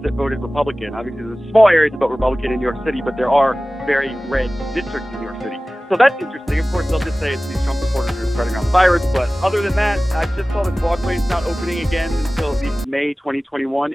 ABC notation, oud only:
X:1
M:4/4
L:1/16
Q:"Swing 16ths" 1/4=112
K:Bbm
V:1 name="Oud" clef=bass
z16 | A,2 C z A,2 A, z C2 A z D z A, z | A,2 C z A,2 A, z C z A, z A, C A, z | A,2 D z A,2 A, z D2 d z F z A, z |
A,2 D z A,2 A, z D2 d z F z A, z | A,2 C z A,2 A, z C2 A z D z A, z |]